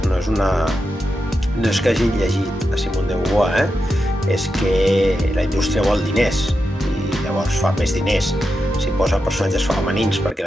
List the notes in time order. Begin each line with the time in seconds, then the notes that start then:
Already playing: D3 G3 A#3 G4
0.03 G1, kick, closed hi-hat
0.19 G1
0.35 G1, closed hi-hat
0.52 G1
0.68 G1, snare, closed hi-hat
0.84 G1
1.00 G1, closed hi-hat
1.16 G1
1.32 G1, kick, closed hi-hat
1.48 G1
1.64 G2, snare, closed hi-hat
1.80 G1
1.97 G1 F4, snare, closed hi-hat
2.13 G1
2.29 G2, closed hi-hat
2.45 G1
2.61 G1 D#3 G4, kick, closed hi-hat
2.77 G1
2.94 G1, closed hi-hat
3.10 G1
3.26 G1 A4, snare, closed hi-hat
3.42 G1
3.58 G1, closed hi-hat
3.74 G1
3.90 G1 G4, kick, closed hi-hat
4.06 G1
4.22 G2, closed hi-hat
4.39 G1
4.55 G1 F4, snare, closed hi-hat
4.71 G1
4.87 G2 D#4, closed hi-hat
5.03 G1
5.19 G1 C4, kick, closed hi-hat
5.35 G1
5.52 G1, closed hi-hat
5.68 G1
5.84 G1, snare, closed hi-hat
6.00 G1
6.16 G1, closed hi-hat
6.32 G1
6.48 G1, kick, closed hi-hat
6.64 G1
6.81 G1, snare, closed hi-hat
6.97 G1
7.13 G1 G4, snare, closed hi-hat
7.29 G2
7.45 G1, closed hi-hat
7.61 G2
7.77 G1 G2 D3 A#3 D4 G4 A#4, kick, closed hi-hat
7.94 G1
8.10 G1, closed hi-hat
8.26 G1
8.42 G1 C5, snare, closed hi-hat
8.58 G1
8.74 G1 G2 A#3 D4 A5, closed hi-hat
8.90 G1
9.07 G1 A#4, kick, closed hi-hat
9.23 G1
9.39 G2, closed hi-hat
9.55 G1
9.71 G1 G4, snare, closed hi-hat
9.87 G1
10.03 G2, closed hi-hat
10.19 G1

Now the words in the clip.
No és una... No és que hagin llegit a Simone de Beauvoir, eh? és que la indústria vol diners i llavors fa més diners si posa personatges femenins perquè